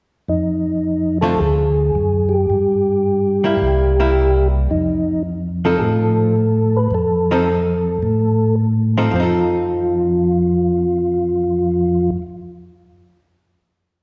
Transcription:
0.28 F2 D#4
1.21 D3 A3 C4 F4 A4
1.39 D2 G#4
1.95 F#2
2.29 G4
2.50 G2
3.44 G3 A#3 E4
3.62 C2
4.00 G3 A#3 E4
4.71 F2 D#4
5.65 F3 C4 D#4 A4
5.79 A2 G#4
5.84 A4
6.77 B4
6.91 F2 A4
7.31 F3 C4 D#4 A4
8.03 A2
8.98 F3 C4 D#4 A4
9.11 F2 F3 F4
9.15 C4
9.20 D#4 A4

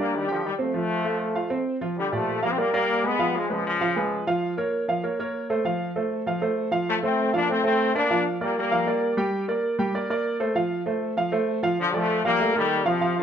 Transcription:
Already playing: D4
0.00 G3 A#3 D5
0.15 D#3 G3
0.28 D3 F3 G4 G5
0.45 D#3 G3
0.59 F3 A3 C4 C5
0.74 F3 F4
1.05 A3 A4
1.35 F4 F5
1.50 C4 C5
1.81 F3 F4
1.98 D3 G3
2.12 A#2 F3 A3 G4 D5
2.42 F3 G3 A#3 F4 F5
2.50 C4
2.57 G3 A#3 A#4 D5
2.74 G3 A#3 A#4 D5
3.04 G#3 B3 G#4 B4
3.19 F3 F4 F5
3.36 F3 G#3
3.50 C#3 F3 G#3 G#4 B4
3.66 C#3 F3
3.81 F3 F4 F5
3.96 G#3 G#4 B4
4.27 F3 F4 F5
4.57 A#3 A#4 C#5
4.88 F3 F4 F5
5.03 A#3 A#4 C#5
5.19 A#3 A#4 C#5
5.50 A3 A4 C5
5.65 F3 F4 F5
5.96 A3 A4 C5
6.26 F3 F4 F5
6.41 A3 A4 C5
6.71 F3 F4 F5
6.89 F3 A3
7.03 A3 C4 A4 C5
7.33 F3 A#3 D4 F4 F5
7.49 A3 C4 A4 C5
7.63 A3 C4 A4 C5
7.95 A#3 D4 A#4 D5
8.10 F3 F4 F5
8.41 G3 A#3 A#4 D5
8.57 G3 A#3
8.71 F3 F4 F5
8.87 A#3 A#4 D5
9.17 G3 G4 G5
9.48 A#3 A#4 D5
9.79 G3 G4 G5
9.94 A#3 A#4 D5
10.10 A#3 A#4 D5
10.40 A3 A4 C5
10.55 F3 F4 F5
10.86 A3 A4 C5
11.17 F3 F4 F5
11.32 A3 A4 C5
11.63 F3 F4 F5
11.80 D3 F3
11.93 F3 A3 A4 D5
12.24 F3 G3 A#3 F4 F5
12.40 A3 A4 A#4
12.55 D#3 G3 A#3 A4 A#4
12.85 C3 F3 F4 F5
13.01 F3 F4 F5
13.18 D3 F3

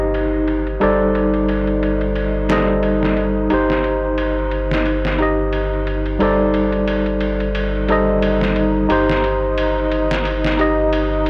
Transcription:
Already playing: G1 D#4 G4 C5 D#5
0.14 ride
0.48 ride
0.67 ride
0.80 G1 G3 D#4 A4 C5 D5, ride
1.15 ride
1.34 ride
1.49 ride
1.67 ride
1.83 ride
2.01 ride
2.15 ride
2.49 G3 D#4 A4 C5 D#5, snare, ride
2.68 ride
2.83 ride
3.03 snare
3.17 ride
3.50 G1 D#4 G4 C5, ride
3.70 snare
3.84 ride
4.18 ride
4.51 ride
4.71 snare
4.86 ride
5.05 snare
5.19 D#4 G4 D#5, ride
5.53 ride
5.87 ride
6.06 ride
6.19 G1 G3 D#4 A4 C5 D5, ride
6.54 ride
6.72 ride
6.88 ride
7.06 ride
7.21 ride
7.40 ride
7.55 ride
7.89 G3 D#4 A4 C5 D#5, ride
8.22 ride
8.41 snare
8.56 ride
8.89 G1 D#4 G4 C5, ride
9.10 snare
9.24 ride
9.58 ride
9.92 ride
10.11 snare
10.25 ride
10.45 snare
10.57 D#4 G4 D#5, ride
10.93 ride
11.26 ride

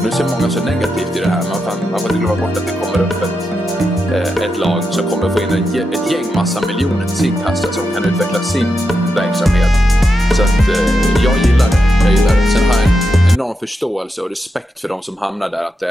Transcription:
Already playing: F3 G3 A#3 D#4 F4 G4 A#4 D5 F5
0.12 C3, tabla na
0.28 shaker
0.39 F3 A#3 D#4 G4, low conga, shaker
0.56 G4, tabla na, shaker
0.68 C4, tabla na, tabla ge
0.84 cross-stick, shaker
0.97 F4, shaker
1.13 shaker
1.24 G3, tabla tin, low conga
1.42 tabla na, shaker
1.54 F3, shaker
1.70 D#5, shaker
1.82 G3
1.98 shaker
2.10 D#4, cross-stick, low conga, shaker
2.26 tabla ge, shaker
2.38 C4
2.55 shaker
2.67 F4, shaker
2.83 tabla na, shaker
2.95 G3, tabla na, low conga, tabla ge
3.11 cross-stick, shaker
3.23 F3, shaker
3.40 shaker
3.52 G3, tabla tin
3.68 tabla na, shaker
3.80 D#4, low conga, shaker
3.97 tabla ge, shaker
4.08 C4
4.25 shaker
4.37 F4, cross-stick, shaker
4.53 shaker
4.64 G3, tabla na, low conga
4.82 shaker
4.92 F3 G3 A#3 D#4, shaker
4.96 G4
5.10 tabla na, shaker
5.18 G3 D#4, tabla na, tabla ge
5.37 cross-stick, shaker
5.49 D#4, low conga, shaker
5.66 shaker
5.78 C4, tabla tin
5.94 tabla na, shaker
6.06 F4, shaker
6.14 D5
6.23 shaker
6.34 G3, low conga
6.52 shaker
6.62 F3, cross-stick, shaker
6.79 tabla ge, shaker
6.91 G3
7.08 shaker
7.19 D#4, low conga, shaker
7.36 tabla na, tabla tin, shaker
7.47 C4, tabla na, tabla ge
7.64 cross-stick, shaker
7.76 F4, shaker
7.93 shaker
8.04 G3, tabla tin, low conga
8.20 tabla na, shaker
8.32 F3, shaker
8.48 tabla tin, tabla ge, shaker
8.61 A#3
8.78 shaker
8.89 F3, cross-stick, low conga, shaker
9.06 tabla tin, shaker
9.17 F3, tabla na
9.35 shaker
9.46 F1 F3 G#4, kick, open hi-hat, low conga, shaker
9.63 F5, shaker
9.74 F3, open hi-hat
9.79 G5
9.84 A#4
9.90 open hi-hat, shaker
10.02 F3 A#4, kick, open hi-hat, shaker
10.20 shaker
10.31 F3, cross-stick, open hi-hat, low conga
10.47 open hi-hat, shaker
10.59 G#3 C5, kick, shaker
10.75 open hi-hat, shaker
10.87 C4, open hi-hat
11.02 F3 A#3 D#4 G#4, open hi-hat, shaker
11.14 F3 D#4 D5, kick, cross-stick, open hi-hat, low conga, shaker
11.18 G#4
11.32 shaker
11.44 C2 F3, open hi-hat
11.59 open hi-hat, shaker
11.72 F1 F3 G#4, kick, open hi-hat, shaker
11.89 shaker
12.00 F3, open hi-hat, low conga
12.15 F3 A#3 D#4 G#4, open hi-hat, shaker
12.29 G#3 A#4, kick, open hi-hat, shaker
12.46 shaker
12.57 C4, open hi-hat
12.73 open hi-hat, shaker
12.85 F3 C5, kick, low conga, shaker
13.01 open hi-hat, shaker
13.13 F2 F3 A#3 D#4 G#4, open hi-hat
13.29 open hi-hat, shaker

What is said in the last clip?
Nu ser många så negativt i det här, men fan, man får inte glömma bort att det kommer upp ett, eh, ett lag som kommer få in en, ett gäng massa miljoner till sin kassa som kan utveckla sin verksamhet. Så att eh, jag gillar det. Jag gillar det. Sen har jag en enorm förståelse och respekt för de som hamnar där, att det